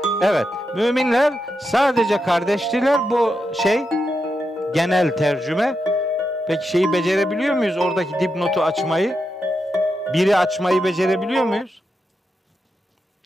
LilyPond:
\new Staff \with { instrumentName = "Toy piano" } { \time 6/8 \key aes \major \tempo 4. = 62 << { ees'''4. aes''4. | bes''4. c'''4 bes''8 | g''4. r4. | ees''4. c'''4. |
bes''4 aes''8 g''4. | ees''4. c'''4 bes''16 g''16 | } \\ { aes'16 aes''16 c''16 aes''16 c''16 des''16 r16 c''16 aes''16 c''16 aes''16 c''16 | des'16 f''16 bes'16 des''16 f''16 g''16 f''16 bes'16 des''16 bes'16 f''16 bes'16 | ees'16 ees''16 bes'16 ees''16 bes'16 c''16 ees''16 bes'16 ees''16 bes'16 ees''16 bes'16 | aes'8 <c'' ees''>8 <c'' ees''>8 ees'8 <c'' ees''>8 <c'' ees''>8 |
g'8 <des'' ees''>8 <des'' ees''>8 g'8 <des'' ees''>8 <des'' ees''>8 | aes'8 <c'' ees''>8 <c'' ees''>8 des'8 <bes' f''>8 <bes' f''>8 | } >> }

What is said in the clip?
Evet, müminler sadece kardeştiler. Bu şey genel tercüme. Peki şeyi becerebiliyor muyuz? Oradaki dipnotu açmayı. Biri açmayı becerebiliyor muyuz?